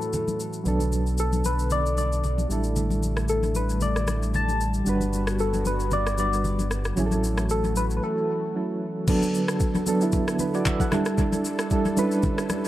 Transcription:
Already playing: A2 E3 F#3 A3 C#4 E4 F#4 A4
0.02 shaker
0.13 low conga, shaker
0.28 high conga, shaker
0.40 shaker
0.53 shaker
0.64 B1 D3 F#3 B3 D4 A4, low conga, shaker
0.68 A4
0.80 high conga, shaker
0.92 high conga, shaker
1.06 shaker
1.18 A4, shaker
1.33 high conga, shaker
1.45 B4, high conga, shaker
1.59 shaker
1.70 D5, low conga, shaker
1.86 shaker
1.97 D5, high conga, shaker
2.12 shaker
2.24 low conga, shaker
2.38 high conga, shaker
2.48 A1 G3 A3 D4 E4, shaker
2.53 A4
2.64 shaker
2.76 low conga, shaker
2.90 high conga, shaker
3.03 high conga, shaker
3.17 cross-stick, shaker
3.28 A4, shaker
3.43 high conga, shaker
3.55 B4, high conga, shaker
3.69 shaker
3.81 D5, low conga, shaker
3.96 cross-stick, shaker
4.07 cross-stick, high conga, shaker
4.23 shaker
4.34 A5, low conga, shaker
4.48 high conga, shaker
4.61 shaker
4.74 shaker
4.85 G1 G3 B3 D4 F#4, low conga, shaker
4.89 B4
5.01 high conga, shaker
5.13 high conga, shaker
5.27 cross-stick, shaker
5.39 A4, shaker
5.54 high conga, shaker
5.65 B4, high conga, shaker
5.80 shaker
5.91 D5, low conga, shaker
6.07 cross-stick, shaker
6.18 G3 D4 F#4 B4 D5, high conga, shaker
6.33 shaker
6.44 low conga, shaker
6.59 high conga, shaker
6.71 cross-stick, shaker
6.85 cross-stick, shaker
6.96 A1 E3 F#3 A3 C#4 E4 F#4, low conga, shaker
7.00 G#4
7.06 A4
7.11 high conga, shaker
7.23 high conga, shaker
7.38 cross-stick, shaker
7.49 A4, shaker
7.64 high conga, shaker
7.76 B4, high conga, shaker
7.90 shaker
7.97 B4
8.04 A4
8.55 F#3 C#4 E4 A4
9.07 D3 F#3 B3 D4 A4, kick, crash, low conga, shaker
9.22 high conga, shaker
9.35 shaker
9.48 cross-stick, shaker
9.60 kick, shaker
9.75 high conga, shaker
9.86 F#3 B3 D4 A4, high conga, shaker
10.01 F#3 B3 D4 E4, shaker
10.12 kick, low conga, shaker
10.28 cross-stick, shaker
10.39 D4 B4, high conga, shaker
10.54 F#4 D5, shaker
10.66 E5, kick, clap, low conga, shaker
10.80 A4 F#5, kick, high conga, shaker
10.92 G3 D4 E4 A4, cross-stick, low conga, shaker
11.05 cross-stick, shaker
11.18 kick, low conga, shaker
11.32 high conga, shaker
11.45 shaker
11.59 cross-stick, shaker
11.70 G3 D4 E4 A4, kick, shaker
11.85 high conga, shaker
11.97 G3 C#4 E4 B4, high conga, shaker
12.04 D4
12.11 shaker
12.23 kick, low conga, shaker
12.38 cross-stick, shaker
12.49 cross-stick, high conga, shaker

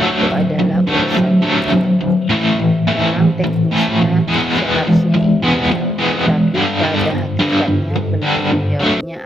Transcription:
0.02 D3 F#3 A3
0.31 D3 F#3
0.59 D3 F#3
0.87 D3 F#3 A3
1.16 D3 F#3
1.43 D3 F#3 A3
1.72 D3 F#3
2.01 D3 F#3
2.29 A2 E3 A3
2.59 A2 E3
2.87 A2 E3 A3
3.15 A2 E3
3.44 A2 E3
3.71 A2 E3 A3
4.02 A2 E3
4.28 E3 G#3 B3
4.57 E3 G#3 B3
4.87 E3 G#3
5.14 E3 G#3
5.42 E3 G#3 B3
5.71 E3 G#3
5.98 E3 G#3 B3
6.26 E3 G#3
6.54 G2 D3 G3
6.82 G2 D3 G3
7.11 G2 D3
7.39 G2 D3 G3
7.67 G2 D3
7.96 G2 D3
8.22 G2 D3 G3
8.52 G2 D3
8.80 D3 F#3 A3

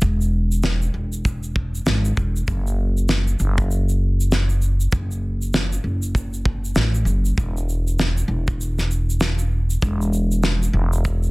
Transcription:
0.01 E1, kick, shaker
0.21 shaker
0.52 shaker
0.63 snare, shaker
0.82 shaker
0.94 E1
1.12 shaker
1.25 kick, shaker
1.43 shaker
1.56 kick
1.75 shaker
1.86 G#1, snare, shaker
2.05 shaker
2.17 E1, kick, shaker
2.36 shaker
2.48 F#1, kick, shaker
2.67 shaker
2.97 shaker
3.09 snare, shaker
3.27 shaker
3.39 F#1, shaker
3.58 kick, shaker
3.71 shaker
3.89 shaker
4.21 shaker
4.32 snare, shaker
4.49 shaker
4.62 shaker
4.80 shaker
4.92 F#1, kick, shaker
5.11 shaker
5.42 shaker
5.54 snare, shaker
5.72 shaker
5.84 F#1
6.02 shaker
6.15 kick, shaker
6.33 shaker
6.45 kick
6.65 shaker
6.75 A1, snare, shaker
6.94 shaker
7.05 F#1, shaker
7.25 shaker
7.38 E1, kick, shaker
7.57 shaker
7.69 shaker
7.87 shaker
7.99 snare, shaker
8.17 shaker
8.28 E1
8.48 kick, shaker
8.61 shaker
8.79 snare, shaker
8.91 shaker
9.10 shaker
9.20 snare, shaker
9.38 shaker
9.70 shaker
9.82 E1, kick, shaker
10.01 shaker
10.13 shaker
10.32 shaker
10.43 snare, shaker
10.63 shaker
10.73 E1
10.93 shaker
11.05 kick, shaker
11.23 shaker

